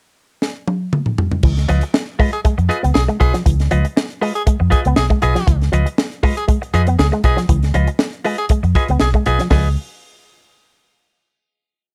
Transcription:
0.42 snare
0.68 high tom
0.93 mid tom
1.06 mid tom
1.18 floor tom
1.31 floor tom
1.43 C#2 E3, kick, crash
1.57 snare, closed hi-hat
1.68 C#2 F3 F4 B4 D#5, closed hi-hat
1.81 muted clean electric guitar stroke, closed hi-hat
1.94 muted clean electric guitar stroke, snare
2.19 G#3 F4 B4 D#5, kick, open hi-hat
2.32 G#4, muted clean electric guitar stroke, closed hi-hat
2.45 G#3, muted clean electric guitar stroke, muted fingered electric bass stroke, kick, closed hi-hat
2.58 F2, muted clean electric guitar stroke, closed hi-hat
2.69 F4 G#4 B4 D#5, closed hi-hat
2.83 C#2 B3, muted clean electric guitar stroke, closed hi-hat
2.94 B1 G#4, muted clean electric guitar stroke, snare
3.08 G#3, muted clean electric guitar stroke, closed hi-hat
3.20 B1 F4 G#4 B4 D#5, muted clean electric guitar stroke, kick, closed hi-hat
3.34 F3, muted clean electric guitar stroke, snare, closed hi-hat
3.46 C#2 E3, kick, closed hi-hat
3.60 snare, closed hi-hat
3.71 C#2 F3 F4 B4 D#5, closed hi-hat
3.85 muted clean electric guitar stroke, closed hi-hat
3.97 muted clean electric guitar stroke, snare
4.10 closed hi-hat
4.21 G#3 F4 B4 D#5, open hi-hat
4.34 G#4, muted clean electric guitar stroke, closed hi-hat
4.46 G#3, muted clean electric guitar stroke, muted fingered electric bass stroke, kick, closed hi-hat
4.60 F2, muted clean electric guitar stroke
4.70 F4 G#4 B4 D#5, kick, closed hi-hat
4.84 C#2 B3, muted clean electric guitar stroke, closed hi-hat
4.96 B1 G#4, muted clean electric guitar stroke, snare
5.10 G#3, muted clean electric guitar stroke, kick, closed hi-hat
5.22 B1 F4 G#4 B4 D#5, muted clean electric guitar stroke, closed hi-hat
5.35 F3, muted clean electric guitar stroke, snare, closed hi-hat
5.47 C#2 E3, kick, closed hi-hat
5.61 snare, closed hi-hat
5.72 C#2 F3 F4 B4 D#5, closed hi-hat
5.86 muted clean electric guitar stroke, closed hi-hat
5.98 muted clean electric guitar stroke, snare
6.12 closed hi-hat
6.23 G#3 F4 B4 D#5, kick, open hi-hat
6.37 G#4, closed hi-hat
6.48 G#3, muted clean electric guitar stroke, kick, closed hi-hat
6.62 muted clean electric guitar stroke, closed hi-hat
6.74 F2 F4 G#4 B4 D#5, closed hi-hat
6.87 B3, muted clean electric guitar stroke, closed hi-hat
6.99 C#2 G#4, muted clean electric guitar stroke, snare
7.12 G#3, muted clean electric guitar stroke, closed hi-hat
7.24 B1 F4 G#4 B4 D#5, muted clean electric guitar stroke, kick, closed hi-hat
7.37 F3, snare, closed hi-hat
7.49 C#2 E3, kick, closed hi-hat
7.63 snare, closed hi-hat
7.74 C#2 F3 F4 B4 D#5, closed hi-hat
7.87 muted clean electric guitar stroke, closed hi-hat
7.99 muted clean electric guitar stroke, snare
8.13 closed hi-hat
8.24 G#3 F4 B4 D#5, open hi-hat
8.38 G#4, muted clean electric guitar stroke, closed hi-hat
8.49 G#3, muted fingered electric bass stroke, muted clean electric guitar stroke, kick, closed hi-hat
8.63 F2, muted clean electric guitar stroke, closed hi-hat
8.75 F4 G#4 B4 D#5, kick, closed hi-hat
8.88 C#2 B3, muted clean electric guitar stroke, closed hi-hat
9.00 B1 G#4, muted clean electric guitar stroke, snare
9.14 G#3, muted clean electric guitar stroke, kick, closed hi-hat
9.26 B1 F4 G#4 B4 D#5, muted clean electric guitar stroke, closed hi-hat
9.39 F3, snare, closed hi-hat
9.50 C#2 F3 F4 G#4 B4 D#5, kick, snare, open hi-hat

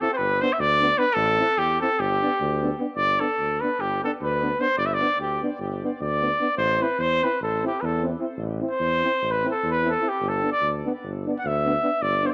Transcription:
0.00 C4 E4 A4
0.14 B4 C5
0.18 G1
0.41 B3 D4 C5
0.53 E5
0.59 D2 D5
0.81 B3 D4
0.98 B3 D4 B4
1.14 A1 A4
1.39 C4 E4
1.57 E2 G4
1.81 C4 E4 A4
1.98 G1 G4
2.22 B3 D4
2.40 D2
2.62 B3 D4
2.79 B3 D4
2.95 G1 D5
3.20 B3 D4 A4
3.39 D2
3.61 B3 D4 B4
3.79 G1 G4
4.02 B3 D4 A4
4.21 D2 B4
4.41 B3 D4
4.59 B3 D4 C5
4.77 G1 D5
4.86 E5
4.94 D5
5.00 B3 D4
5.18 D2 G4
5.41 B3 D4
5.59 G1
5.83 B3 D4
6.00 D2 D5
6.21 B3 D4
6.40 B3 D4
6.57 A1 C5
6.79 C4 E4 B4
6.98 E2 C5
7.21 C4 E4 B4
7.41 A1 A4
7.63 C4 E4
7.67 G4
7.81 E2 B4
7.85 A4
8.02 C4 E4
8.19 C4 E4
8.37 A1
8.61 C4 E4
8.71 C5
8.80 E2
9.03 C4 E4
9.22 A1
9.31 B4
9.44 C4 E4 B4
9.51 A4
9.63 E2
9.71 B4
9.84 C4 E4
9.90 A4
10.01 C4 E4
10.08 G4
10.21 G1
10.28 A4
10.43 B3 D4
10.52 D5
10.61 D2
10.84 B3 D4
11.03 G1
11.26 B3 D4
11.39 F#5
11.45 D2 E5
11.65 B3 D4
11.82 B3 D4
12.01 G1 D5
12.23 B3 D4 C5
12.30 D5

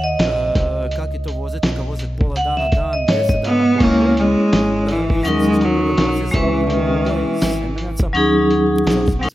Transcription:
Already playing: D#2
0.04 D#5
0.19 A#1, snare, closed hi-hat
0.55 C#2, kick, snare, closed hi-hat
0.91 closed hi-hat
1.28 closed hi-hat
1.63 B1, snare, closed hi-hat
1.99 closed hi-hat
2.21 kick
2.35 C#2 F#5, closed hi-hat
2.57 E5, snare
2.72 kick, closed hi-hat
2.93 D#5
3.08 G#2 C#5, snare, closed hi-hat
3.29 D#5, kick
3.44 B3, closed hi-hat
3.78 C#2 G#3 C#4 E4, kick, closed hi-hat, crash
3.82 A#3 C#5
4.17 G#3, closed hi-hat
4.53 G#1, snare, closed hi-hat
4.88 E3, closed hi-hat
5.10 kick
5.23 D#2 F#3 C#4 D#4 A#4, closed hi-hat
5.28 G#3
5.61 F#3, closed hi-hat
5.97 B1, snare, closed hi-hat
6.30 C#2 F#3 G#3 C#4 E5, kick, closed hi-hat
6.34 E3 B4, snare
6.66 D3, closed hi-hat
6.73 D#3
7.06 E3, closed hi-hat
7.42 G#1, snare, closed hi-hat
7.78 closed hi-hat
7.99 kick
8.13 D#2 F#3 C#4 D#4 G#4, closed hi-hat
8.50 closed hi-hat
8.86 B1, snare, closed hi-hat
9.08 kick
9.19 F#3 C4 C#4, closed hi-hat
9.24 C#4 D#4 A#4

